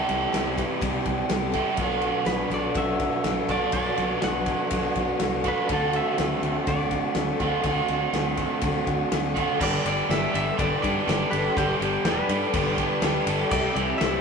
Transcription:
Already playing: C3 E3 G3 E4 G4 A4
0.09 C2 G3 E4 G4, ride
0.33 C2 E3 G3 E4 C5, snare, ride
0.37 G4
0.57 G3 E4 G4 B4, kick, ride
0.81 C2 C3 E3 G3 E4 G4, kick, ride
1.06 C2 G3 E4 G4, kick, ride
1.29 C2 E3 G3 E4 G4 A4, snare, ride
1.52 G4 A4, kick, ride
1.56 C3 E3 G3 E4
1.77 B1 B2 F#3 B3 D4 F#4, kick, ride
1.82 F#4
2.02 D4 F#4, ride
2.07 B3
2.25 B1 F#3 B4, snare, ride
2.30 B3 D4 F#4
2.50 B1 F#4 A4 D5, ride
2.54 B3 D4
2.74 B1 B2 F#3 B3 D4 F#4 E5, kick, ride
2.79 F#4
3.00 B3 D4 F#4, kick, ride
3.24 B1 F#3 B3 D4 F#4 A4, snare, ride
3.49 B1 F#3 D4 F#4 A4 D5, kick, ride
3.53 B2 B3
3.72 B1 B2 F#3 B3 D4 F#4 D5, kick, ride
3.76 F#4
3.98 B1 B3 D4 F#4, ride
4.22 B1 F#3 B3 D4 F#4 B4 F#5, snare, ride
4.46 F#4 A4, kick, ride
4.50 B3 D4
4.71 B1 B2 F#3 F#4, kick, ride
4.75 B3 D4 F#4
4.95 B1 B3 D4 F#4, kick, ride
5.20 C2 F#3 B3 D4 F#4 A4, snare, ride
5.44 B2 F#3 D4 F#4 A4, kick, ride
5.48 B3 B4
5.69 D2 D3 A3 C4 F#4 A4, kick, ride
5.93 A3 C4 F#4 E5, ride
6.18 D2 D3 A3 C4 F#4 B4, snare, ride
6.42 D2 A3 C4 F#4 A4, ride
6.67 D2 D3 A3 C4 F#4 D5, kick, ride
6.71 F#4
6.91 C4 F#4, kick, ride
6.95 A3
7.15 D2 D3 A3 C4 F#4 A4, snare, ride
7.40 D2 D3 A3 C4 F#4 A4, kick, ride
7.63 D2 D3 A3 C4 F#4, kick, ride
7.88 D2 A3 C4 F#4, ride
8.13 D2 D3 A3 C4 F#4 B4, snare, ride
8.22 C5
8.37 A3 C4 F#4 A4, kick, ride
8.61 D2 D3 A3 C4 F#4, kick, ride
8.86 D2 A3 C4 F#4, kick, ride
9.11 D2 D3 A3 C4 F#4 A4, snare, ride
9.35 D3 A3 C4 F#4 A4, kick, ride
9.60 G1 G2 D3 G3 B3 D4 G4 D5, kick, crash
9.85 G1 G3 B3 D4 G4 D5, ride
10.09 G1 G3 B3 D4 G4 B4 E5, snare, ride
10.31 G1 G3 B3 D4 G4 A4, ride
10.36 E5
10.56 G1 G2 D3 G3 B3 D4 G4 D5, kick, ride
10.82 G2 G3 B3 D4 G4 D5, kick, ride
11.07 G1 G3 B3 D4 G4 A4, snare, ride
11.31 G1 D4 G4 A4 B4, ride
11.35 G3 B3
11.56 G1 G2 D3 G3 B3 D4 G4, kick, ride
11.80 G1 G3 B3 D4 G4, ride
12.05 E1 G3 B3 D4 G4 B4, snare, ride
12.29 G2 B3 D4 G4 A4, ride
12.33 G3
12.53 G1 G2 D3 G3 B3 D4 G4, kick, ride
12.78 G3 B3 D4 G4, kick, ride
13.02 D2 G3 B3 D4 G4 A4, snare, ride
13.26 G1 G3 B3 D4 G4 A4, ride
13.51 C2 C3 E3 G3 E4 G4 D5, kick, crash
13.75 C2 G3 E4 G4 D5, ride
13.98 C2 E3 G3 E4 G4 C5 E5, snare, ride

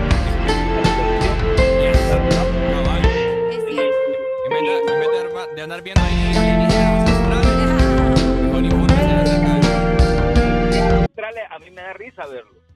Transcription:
Already playing: D#1 D#3 A#3 D4 G4 G5
0.10 F1 F3 A3 C4 E4 A4 E6, kick, floor tom, tambourine
0.14 G4
0.47 D4 E4 G4 A4, tambourine
0.52 C4
0.66 E4
0.84 F1 A3 C4 E4 G4 A4 A5, snare, tambourine
0.89 G4
1.20 F1 E4 G4, floor tom, tambourine
1.26 C4
1.39 floor tom
1.57 F1 F3 A3 C4 C5, kick, tambourine
1.61 E4 G4
1.94 G1 E4 G4, kick, tambourine
1.99 C4
2.12 floor tom
2.30 F1 A3 C4 E4, snare, tambourine
2.35 G4
2.67 E1 C4 E4 G4
2.72 C4
2.85 floor tom
3.04 A#4, kick, crash
3.56 A4
3.78 C5
4.51 A#4
4.88 G5
5.95 F1 F3 A4 E5 G5 A5, kick, floor tom, crash, tambourine
6.33 A3 E4, tambourine
6.69 F1 A3 G4, snare, tambourine
7.06 F1 A#3 E4 E5, floor tom, tambourine
7.25 floor tom
7.43 F1 C4, kick, tambourine
7.79 G1 G4, kick, tambourine
7.98 floor tom
8.15 F1 E4, snare, tambourine
8.52 E1 C4
8.71 floor tom
8.89 D#1 D#3 D4 D5 F5, kick, floor tom, tambourine
9.25 D4, tambourine
9.62 D#1 A#3 G4, snare, tambourine
9.98 D#1 D4, kick, floor tom, tambourine
10.18 floor tom
10.35 D#1 A#3, kick, tambourine
10.71 F1 G4, tambourine
10.90 floor tom

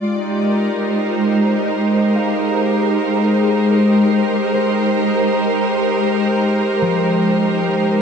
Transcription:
Already playing: G#3 D#4 F4 G4 D5 G5
0.16 D#4
0.28 G4
0.42 A#4 D5
0.88 C5
2.15 F5
4.54 C5
6.81 F3

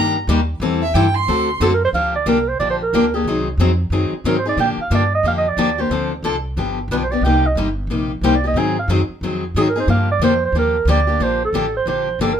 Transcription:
Already playing: G2 D#3 G3 A#3 D4 G4
0.27 D#2 D#3 G3 A#3 D4 G4
0.60 E2 E3 G3 C4 E4 A4
0.82 E5
0.94 G2 E3 G3 C4 E4 A4 G5
1.15 C6
1.28 D2 D3 A3 C4 F#4 A4
1.60 F#2 D3 A3 C4 F#4 A4
1.74 A#4
1.85 C5
1.93 D2 D3 F3 A#3 D4 G4 F5
2.15 D5
2.26 C2 D3 F3 A#3 D4 G4 A#4
2.48 C5
2.60 A#1 D3 F3 A#3 D4 G4 D5
2.70 C5
2.83 A#4
2.93 D2 D3 F3 A#3 D4 G4
3.14 A#3 D4 G4 G#4
3.24 C2 D#3 F#3 C4
3.28 D#4 G#4
3.57 F2 D#3 F#3 C4 D#4 G#4
3.90 F#2 D#3 F#3 C4 D#4 G#4
4.11 muted upright bass stroke
4.24 G#2 D#3 F#3 C4 D#4 G#4 A#4
4.39 C5
4.46 C4 D#4 G#4 D5
4.57 A#2 D3 F3 A#3 D4 G4 G5
4.78 F5, muted upright bass stroke
4.90 G2 D3 F3 A#3 D4 G4
4.95 D5
5.15 D#5
5.23 F2 D3 F3 A#3 D4 G4
5.28 F5
5.38 D#5
5.48 D5
5.57 D#2 D3 F3 A#3 D4 G4
5.78 A#3 D4 G4 C5
5.90 D2 D3 F3 C4 D4 A4
6.23 C2 D3 F3 C4 D4 A4
6.57 G1 D3 F3 B3 D4 G4
6.88 B1 D3 F3 B3 B4
6.92 D4 G4
7.03 C5
7.12 B3 D4 G4 D5
7.22 C2 C3 G3 G5
7.26 A#3 D#4 G4
7.46 D#5
7.55 G1 C3 G3 A#3 D#4 G4
7.87 A#1 C3 G3 A#3
7.91 D#4 G4
8.21 C2 C3 G3 A#3 D#4 G4 C5
8.36 D5
8.44 A#3 D#4 G4 D#5
8.54 G#2 D#3 F#3 C4 D#4 G#4 G#5
8.79 F5
8.88 F#2 D#3 F#3 C4 D#4 G#4
9.09 muted upright bass stroke
9.21 F2 D#3 F#3 C4 D#4 G#4
9.55 G#2 D#3 F#3 C4 D#4 G#4
9.69 A#4
9.76 C4 D#4 G#4
9.80 C5
9.87 G2 D3 F3 A#3 D4 G4 F5
10.11 D5
10.19 F2 D3 F3 A#3 D4
10.23 G4 C5
10.45 C5
10.52 D#2 D3 F3 A#3 D4 G4
10.58 A#4
10.85 D2 D3 F3 A#3 D4 G4
10.90 D5
11.07 A#3 D4 G4
11.19 A#1 D3 F3 A#3 D4 G4
11.24 C5
11.45 A4
11.53 A1 D3 F3 A#3 D4 G4
11.77 C5
11.86 A#1 D3 F3 A#3 D4 G4 C5
12.19 G1 D3 F3 A#3 D4 G4 A4
12.33 A#4

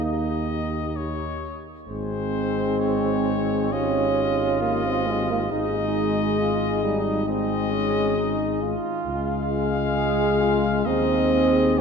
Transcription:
Already playing: D#2 A#3 D#4
0.03 G4 D#5
0.96 C#5
1.88 G#1 G#3 C4 G#4 C5
2.80 C#5
3.72 C#4 F4 G4 D#5
4.61 A#3 G4 D#5
4.85 C4
5.07 G#3
5.30 A#3
5.52 G#1 G#3 D#4 G#4 D#5
6.40 F4
6.83 G3 D#4
7.27 G#3 C4 G#4 D#5
7.72 C#4
8.17 D#4
8.62 F4
9.06 C#2 G#3 G#4 F5
9.96 G#4
10.41 F4
10.85 D#2 C4 D#4 G#4 D#5
11.32 G#4

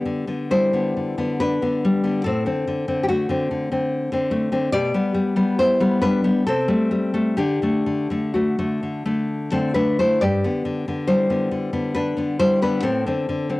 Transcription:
Already playing: B3 G4 D5
0.05 D3
0.27 D3 B3
0.51 G3 E4 C5
0.73 D3 B3
0.97 D3
1.18 D3 B3
1.40 D4 B4
1.62 D3 B3
1.85 G3
2.04 D3 B3
2.24 A2 C4 A4
2.46 D3 C4
2.68 D3
2.88 D3 C4
3.03 G4
3.09 A3 F#4
3.29 D3 C4
3.51 D3
3.72 D3 C4
4.12 D3 C4
4.31 A3
4.52 D3 C4
4.72 B2 G4 D5
4.94 G3 B3
5.14 G3
5.36 G3 B3
5.59 B3 E4 C5
5.80 G3 B3
6.01 G3 D4 B4
6.24 G3 B3
6.47 C3 C4 A4
6.68 G3 A3
6.91 G3
7.14 G3 A3
7.37 D3 D4 G4
7.62 D3 A3
7.86 D3
8.10 D3 A3
8.34 A3 F#4
8.59 D3 A3
8.83 D3
9.06 D3 A3
9.52 D3 A3 C4 A4
9.74 A3 D4 B4
9.99 D3 A3 E4 C5
10.21 G2 G4 D5
10.44 D3 B3
10.65 D3
10.88 D3 B3
11.07 G3 E4 C5
11.30 D3 B3
11.51 D3
11.73 D3 B3
11.95 D4 B4
12.17 D3 B3
12.39 G3 E4 C5
12.62 D3 B3 D4 B4
12.83 A2 C4 A4
13.06 D3 C4
13.29 D3
13.49 D3 C4

